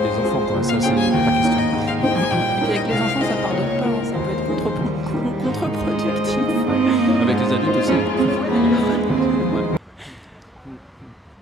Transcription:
Already playing: grand piano F2 C4 F4 G#4, cello G#3, violin C5
0.23 grand piano C4 F4 G#4
0.53 grand piano C#2, cello A#3
0.69 violin F5
0.82 grand piano C#4 F4 G#4, violin G5
0.98 violin G#5
1.13 grand piano D#2, violin G5
1.43 grand piano A#3 D#4 C#5
1.58 violin D#5
1.72 grand piano G#2, cello G#3
1.87 violin F5
2.02 grand piano C4 D#4 C5, violin G5
2.17 violin G#5
2.30 grand piano A#2, cello G3, violin G5
2.61 grand piano C#4 D#4 A#4
2.75 violin D#5
2.90 grand piano C2, cello G#3, violin F5
3.21 grand piano C4 D#4 G#4, violin D#5
3.51 grand piano C#2, cello A#3, violin C#5
3.83 grand piano A#3 F4 A#4, violin A#4
4.15 grand piano D#2, cello G#3, violin C5
4.48 cello F3, grand piano C4 D#4 G#4
4.80 grand piano D#2, cello G3
5.13 grand piano A#3 D#4 G4
5.44 grand piano G#2, cello G#3, violin D#4, viola C5
5.65 grand piano D#3
5.75 viola D#5
5.86 grand piano D#4
6.06 violin F4, grand piano C5
6.27 grand piano G#4
6.38 cello A#3, violin D#4
6.48 grand piano D#4
6.67 grand piano G2, cello C4, violin D#4, viola D#5
6.87 grand piano A#3
6.98 cello A#3
7.08 grand piano D#4 C#5
7.27 grand piano G#2, cello G#3, violin F4, viola C5
7.48 grand piano C4
7.67 grand piano D#4 C5
7.87 grand piano F2, cello C#4, viola G#4
8.07 grand piano G#3
8.18 cello C4
8.28 grand piano C#4 C#5
8.48 grand piano E2, cello A#3, violin E4, viola G#4
8.68 grand piano B3
8.79 cello G#3
8.89 grand piano D4 B4
9.10 grand piano D#2, cello C4, viola G#4, violin C5
9.31 grand piano G#3
9.41 cello F3
9.52 grand piano D#4 D#5
9.72 grand piano D#2, cello G3, viola A#4

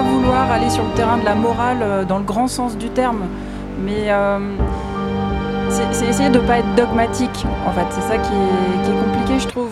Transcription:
Already playing: synth drone G1, harp G2 G3, french horn section A#3 G4, viola section G4, violin section G5 A#5
0.04 cello section G2, violin section D#5
0.22 double bass section G1, cello section G2, harp G3, french horn section A#3 G4, viola section D#4, violin section D#5, taiko
0.57 double bass section G1, cello section G2, harp G2, violin section D#5
0.94 double bass section G1, cello section G2, harp G2, violin section D#5, taiko
1.11 cello section G2, violin section D#5
1.29 double bass section G1, cello section G2, harp G3, viola section D4, violin section D#5, celesta D#6
1.48 cello section G2, violin section D#5
1.67 synth drone G1
4.59 double bass section G1, synth drone G1, cello section G2, harp G2, viola section A#4, violin section D5 G5, taiko
4.95 harp G3, celesta D6
5.30 harp G3, taiko
5.67 harp G2
6.02 harp G2
6.37 harp G2, taiko
6.72 harp G2
6.90 taiko
7.08 harp G2
7.42 double bass section G1, synth drone G1, cello section G2, harp G2, viola section A#4, violin section D5 G5, taiko
7.78 harp G3, celesta A5
8.14 harp G3, taiko
8.49 harp G2
8.84 harp G2
9.18 harp G2, taiko

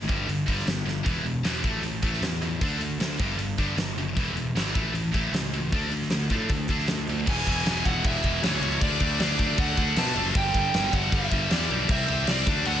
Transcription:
0.08 picked electric bass G1, distorted electric guitar G2 D3 G3, kick, open hi-hat
0.28 picked electric bass G1, distorted electric guitar G2 D3, open hi-hat
0.47 picked electric bass G1, distorted electric guitar G2 D3 G3, kick, open hi-hat
0.59 snare
0.66 picked electric bass G1, distorted electric guitar G2 D3, snare, open hi-hat
0.85 picked electric bass G1, distorted electric guitar G2 D3, snare
1.03 picked electric bass E1, distorted electric guitar E2 B2 E3, kick, open hi-hat
1.23 picked electric bass E1, distorted electric guitar E2 B2, open hi-hat
1.43 picked electric bass E1, distorted electric guitar E2 B2 E3, snare, open hi-hat
1.63 picked electric bass A1, distorted electric guitar A2 E3 A3, kick, open hi-hat
1.82 picked electric bass A1, distorted electric guitar A2 E3, open hi-hat
2.02 picked electric bass A1, distorted electric guitar A2 E3 A3, kick, open hi-hat
2.14 snare
2.21 picked electric bass E2, distorted electric guitar A2 E3, snare, open hi-hat
2.42 distorted electric guitar A2 E3, open hi-hat
2.61 picked electric bass D2, distorted electric guitar D3 A3 D4, kick, open hi-hat
2.79 picked electric bass D2, distorted electric guitar D3 A3, open hi-hat
2.99 picked electric bass D2, distorted electric guitar D3 A3, snare, open hi-hat
3.19 picked electric bass G1, distorted electric guitar G2 D3 G3, kick, open hi-hat
3.37 picked electric bass G1, distorted electric guitar G2 D3, open hi-hat
3.58 picked electric bass G1, distorted electric guitar G2 D3 G3, kick, open hi-hat
3.75 picked electric bass G1, distorted electric guitar G2 D3, snare, open hi-hat
3.95 picked electric bass F#1, distorted electric guitar G2 D3, open hi-hat
4.16 picked electric bass E1, distorted electric guitar E2 B2 E3, kick, open hi-hat
4.33 picked electric bass E1, distorted electric guitar E2 B2, open hi-hat
4.54 picked electric bass G#1, distorted electric guitar E2 B2 E3, snare, open hi-hat
4.73 picked electric bass A1, distorted electric guitar A2 E3 A3, kick, open hi-hat
4.92 picked electric bass A1, distorted electric guitar A2 E3, open hi-hat
5.13 picked electric bass A1, distorted electric guitar A2 E3 A3, kick, open hi-hat
5.31 picked electric bass C#2, distorted electric guitar A2 E3, snare, open hi-hat
5.53 distorted electric guitar A2 E3, open hi-hat
5.72 picked electric bass D2, distorted electric guitar D3 A3 D4, kick, open hi-hat
5.90 picked electric bass D2, distorted electric guitar D3 A3, open hi-hat
6.02 snare
6.10 picked electric bass D2, distorted electric guitar D3 A3, snare, open hi-hat
6.30 picked electric bass A2, distorted electric guitar D3 A3 D4, kick, open hi-hat
6.49 picked electric bass D2, distorted electric guitar D3 A3, kick, open hi-hat
6.68 picked electric bass D2, distorted electric guitar D3 A3 D4, kick, open hi-hat
6.79 snare
6.88 picked electric bass D2, distorted electric guitar D3 A3, snare, open hi-hat
7.07 picked electric bass D2, distorted electric guitar D3 A3, open hi-hat
7.27 picked electric bass E1, distorted electric guitar E2 B2 E3, lead electric guitar G#5, kick, crash
7.46 picked electric bass E1, distorted electric guitar E2 B2 E3, kick, crash
7.66 picked electric bass E1, distorted electric guitar E2 B2 E3, snare, crash
7.85 picked electric bass E1, distorted electric guitar E2 B2 E3, lead electric guitar F#5, kick, crash
8.04 picked electric bass E1, distorted electric guitar E2 B2 E3, lead electric guitar E5, kick, crash
8.23 picked electric bass E1, distorted electric guitar E2 B2 E3, kick, crash
8.42 picked electric bass D2, distorted electric guitar E2 B2 E3, lead electric guitar C#5, snare, crash
8.60 picked electric bass C#2, distorted electric guitar E2 B2 E3, crash
8.81 picked electric bass D2, distorted electric guitar D3 A3 D4, lead electric guitar D5, kick, crash
9.00 picked electric bass D2, distorted electric guitar D3 A3 D4, kick, crash
9.20 picked electric bass D2, distorted electric guitar D3 A3 D4, lead electric guitar D5, snare, crash
9.38 picked electric bass D2, distorted electric guitar D3 A3 D4, kick, crash
9.57 picked electric bass D2, distorted electric guitar D3 A3 D4, lead electric guitar F#5, kick, crash
9.77 picked electric bass D2, distorted electric guitar D3 A3 D4, kick, crash
9.96 picked electric bass B2, distorted electric guitar D3 A3 D4, lead electric guitar A5, snare, crash
10.16 picked electric bass F#1, distorted electric guitar D3 A3 D4, crash
10.35 picked electric bass G1, distorted electric guitar G2 D3 G3, lead electric guitar G5, kick, crash
10.54 picked electric bass G1, distorted electric guitar G2 D3 G3, kick, crash
10.74 picked electric bass G1, distorted electric guitar G2 D3 G3, snare, crash
10.93 picked electric bass G1, distorted electric guitar G2 D3 G3, lead electric guitar F#5, kick, crash
11.12 picked electric bass G1, distorted electric guitar G2 D3 G3, lead electric guitar E5, kick, crash
11.31 picked electric bass G1, distorted electric guitar G2 D3 G3, kick, crash
11.50 picked electric bass E2, distorted electric guitar G2 D3 G3, lead electric guitar D5, snare, crash
11.70 picked electric bass B1, distorted electric guitar G2 D3 G3, crash
11.89 picked electric bass C2, distorted electric guitar C3 G3 C4, lead electric guitar E5, kick, crash
12.08 picked electric bass C2, distorted electric guitar C3 G3 C4, crash
12.27 picked electric bass C2, distorted electric guitar C3 G3 C4, lead electric guitar D5, snare, crash
12.47 picked electric bass D2, distorted electric guitar D3 A3 D4, kick, crash
12.65 picked electric bass D2, distorted electric guitar D3 A3 D4, lead electric guitar F#5, crash

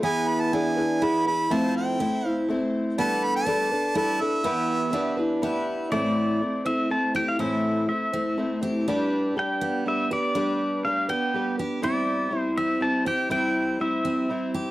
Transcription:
0.02 twelve-string acoustic guitar E3 B3 E4 G#4 B4, harmonica G#5
0.29 harmonica B5
0.41 harmonica A5
0.52 twelve-string acoustic guitar B3 E4 G#4 B4, steel-string acoustic guitar D4, harmonica G#5
0.76 twelve-string acoustic guitar E4 G#4 B4
1.01 twelve-string acoustic guitar B3 E4 G#4 B4, harmonica B5
1.26 twelve-string acoustic guitar E4 G#4 B4, harmonica B5
1.50 twelve-string acoustic guitar F3 A3 C4 E4 C5, harmonica A5
1.77 harmonica G5
1.99 twelve-string acoustic guitar A3 C4 E4 C5
2.25 twelve-string acoustic guitar C4 E4 C5, harmonica F5
2.48 twelve-string acoustic guitar A3 C4 E4 C5
2.98 twelve-string acoustic guitar G3 D4 A4 B4, steel-string acoustic guitar B3, harmonica A5
3.24 harmonica B5
3.36 harmonica A5
3.47 twelve-string acoustic guitar G3 D4 A4 B4
3.72 twelve-string acoustic guitar D4 A4 B4
3.95 twelve-string acoustic guitar G3 D4 A4 B4, steel-string acoustic guitar E4, harmonica A5
4.20 twelve-string acoustic guitar D4 A4 B4, harmonica E5
4.44 twelve-string acoustic guitar E3 B3 E4 G4 B4
4.92 twelve-string acoustic guitar B3 E4 G4 B4, steel-string acoustic guitar D4
5.17 twelve-string acoustic guitar E4 G4 B4
5.42 twelve-string acoustic guitar B3 E4 G4 B4
5.91 twelve-string acoustic guitar A2 E3 A3 C4 E4 C5, pedal steel guitar D5
6.41 twelve-string acoustic guitar A3 C4 E4 C5
6.65 twelve-string acoustic guitar A3 C4 E4 C5, pedal steel guitar E5
6.90 twelve-string acoustic guitar A3 C4 E4 C5, pedal steel guitar A5
7.14 twelve-string acoustic guitar A3 C4 E4 C5, steel-string acoustic guitar G4, pedal steel guitar G5
7.28 pedal steel guitar F5
7.39 twelve-string acoustic guitar A2 E3 A3 C4 E4 C5, pedal steel guitar E5
7.88 twelve-string acoustic guitar A3 C4 E4 C5, pedal steel guitar E5
8.12 twelve-string acoustic guitar A3 C4 E4 C5
8.38 twelve-string acoustic guitar A3 C4 E4 C5
8.62 twelve-string acoustic guitar A3 C4 E4 C5, steel-string acoustic guitar G4
8.88 twelve-string acoustic guitar G3 D4 G4 B4
9.36 twelve-string acoustic guitar G3 D4 G4 B4, pedal steel guitar G5
9.61 steel-string acoustic guitar B3
9.85 twelve-string acoustic guitar G3 D4 G4 B4, pedal steel guitar E5
10.11 twelve-string acoustic guitar D4 G4 B4, pedal steel guitar D5
10.35 twelve-string acoustic guitar G3 D4 G4 B4
10.85 twelve-string acoustic guitar G3 D4 G4 B4, pedal steel guitar F5
11.08 steel-string acoustic guitar B3, twelve-string acoustic guitar D4 G4 B4, pedal steel guitar G5
11.34 twelve-string acoustic guitar G3 D4 G4 B4
11.58 twelve-string acoustic guitar D4 G4 B4
11.82 twelve-string acoustic guitar G3 C4 E4 C5, pedal steel guitar D5
12.30 twelve-string acoustic guitar G3 C4 E4 C5
12.39 pedal steel guitar C5
12.57 steel-string acoustic guitar C4, pedal steel guitar E5
12.80 twelve-string acoustic guitar G3 C4 E4 C5, pedal steel guitar A5
13.05 twelve-string acoustic guitar C4 E4 C5, steel-string acoustic guitar G4, pedal steel guitar G5
13.29 twelve-string acoustic guitar G3 C4 E4 C5, pedal steel guitar G5
13.80 twelve-string acoustic guitar G3 C4 E4 C5, pedal steel guitar E5
14.05 steel-string acoustic guitar C4
14.29 twelve-string acoustic guitar G3 C4 E4 C5
14.54 steel-string acoustic guitar G4

